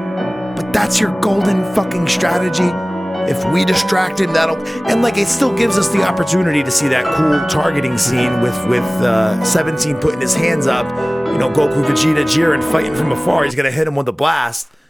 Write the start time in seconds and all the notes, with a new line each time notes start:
Already playing: A#1 F#3 E4 F#4 D5 F#5
0.04 C#4
0.17 B1 F#4 D5 F#5
0.35 F#3
0.51 D4
0.66 B3
0.82 F#3
0.98 F#2
1.13 F#3
1.28 B3
1.41 B1 F#4 D5 F#5
1.58 F#3
1.73 D4
1.86 B3
2.02 F#3
2.17 F#2
2.30 F#3 B4 B5
2.46 B3
2.57 F#2 A#4 F#5 A#5
2.73 F#3
2.89 E4
3.02 C#4
3.14 F#3 F#4 C#5 F#5
3.31 C#3
3.42 F#3 A#4 A#5
3.59 C#4
3.71 G2 B4 G5 B5
3.89 D3
4.03 D4
4.16 B3
4.27 D4 D5 B5 D6
4.43 B3
4.58 D4
4.73 B3
4.85 E2 G4 E5 G5
4.99 G3
5.13 E4
5.28 B3
5.40 G3
5.55 B2
5.68 G3 D5 D6
5.84 B3
5.95 F#2 C#5 A#5 C#6
6.11 F#3
6.25 C#4
6.39 F#4
6.53 A#4
6.66 F#4
6.80 A#4
6.94 F#4
7.05 E2 E5 C#6 E6
7.21 F#3
7.32 C#4 F#5 C#6 F#6
7.48 F#4
7.62 A#4
7.76 C#5
7.91 A#4
8.06 F#4
8.17 D2 F#4 D5 F#5
8.34 F#3
8.48 D4
8.64 B3
8.77 F#2
8.93 F#3
9.10 E4
9.26 A#3
9.41 B2 B4 F#5 B5
9.59 B3
9.74 F#4
9.90 D4
10.06 B3
10.22 F#3
10.35 A3 B3
10.53 D4
10.65 E1 E2 B3
10.97 G4 B4 E5
11.26 E1 E2 E4
11.57 G4 B4 E5
11.83 D#1 D#2 D#4
12.14 F#4 B4 F#5
12.39 D#1 D#2 B3
12.68 A3 F#4 B4 F#5
12.97 D#1 D#2 B3
13.27 A4 B4 F#5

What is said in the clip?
But that's your golden fucking strategy. If we distract him, that'll and like it still gives us the opportunity to see that cool targeting scene with with uh, 17 putting his hands up, you know, Goku, Vegeta, Jiren fighting from afar. He's gonna hit him with a blast.